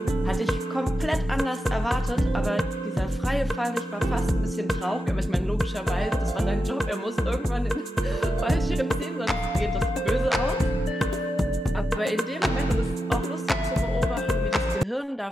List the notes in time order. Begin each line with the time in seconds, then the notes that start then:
0.05 D1 F3 C4 D4, shaker
0.10 A4
0.34 shaker
0.48 F1, cross-stick, shaker
0.61 shaker
0.86 D1, shaker
1.01 shaker
1.13 D1, shaker
1.39 cross-stick, shaker
1.54 shaker
1.66 F1, cross-stick, shaker
1.91 D1, cross-stick, shaker
2.07 shaker
2.16 D1 F3 C4 D4, kick, shaker
2.21 B4
2.27 C5
2.44 shaker
2.59 G1, kick, cross-stick, shaker
2.71 shaker
2.97 F1, kick, shaker
3.11 shaker
3.24 D1, shaker
3.49 cross-stick, shaker
3.65 shaker
3.76 cross-stick, shaker
4.00 F1 F3 C4 E4, cross-stick, shaker
4.05 G4
4.11 A4
4.17 shaker
4.28 kick, shaker
4.54 shaker
4.69 F1, cross-stick, shaker
4.81 shaker
5.07 G1, shaker
5.22 shaker
5.34 F1, kick, shaker
5.60 kick, cross-stick, shaker
5.75 shaker
5.87 F1 A4 E5, cross-stick, shaker
6.01 D5 G5
6.12 A1, cross-stick, shaker
6.28 C5 F5, shaker
6.37 G1 G3 A#3 F4, shaker
6.42 A4
6.65 shaker
6.80 G1, cross-stick, shaker
6.92 shaker
7.18 A#1, cross-stick, shaker
7.32 shaker
7.45 G1, shaker
7.70 cross-stick, shaker
7.86 shaker
7.97 F1 F4 A#4, cross-stick, shaker
8.12 A4 D5
8.23 E1 A#4 E5, cross-stick, shaker
8.38 C5 F5, shaker
8.47 D1 F3 C4 D4, kick, low conga, shaker
8.52 A4
8.76 shaker
8.90 F1, cross-stick, low bongo, shaker
9.02 high bongo, shaker
9.28 D1 F5, clap, low bongo, shaker
9.43 shaker
9.55 D1, kick, low conga, shaker
9.81 kick, cross-stick, shaker
9.96 C5, low bongo, shaker
10.08 F1, cross-stick, high bongo, shaker
10.33 D1 C5, cross-stick, clap, low conga, shaker
10.49 shaker
10.58 D1 F3 C4 D4, kick, low conga, shaker
10.63 A4
10.86 D5, shaker
11.01 G1, kick, cross-stick, low bongo, shaker
11.13 high bongo, shaker
11.39 F1, kick, low bongo, shaker
11.53 shaker
11.66 D1, low conga, shaker
11.91 cross-stick, shaker
12.07 low bongo, shaker
12.18 cross-stick, high bongo, shaker
12.42 F1 F3 C4 E4, cross-stick, clap, low conga, shaker
12.47 A4
12.59 shaker
12.71 kick, low conga, shaker
12.97 shaker
13.12 F1, cross-stick, low bongo, shaker
13.24 high bongo, shaker
13.50 G1 E5, clap, low bongo, shaker
13.64 shaker
13.76 F1, kick, low conga, shaker
14.02 kick, cross-stick, shaker
14.17 C5, low bongo, shaker
14.29 F1, cross-stick, high bongo, shaker
14.54 A1 C5, cross-stick, clap, low conga, shaker
14.70 shaker
14.79 G3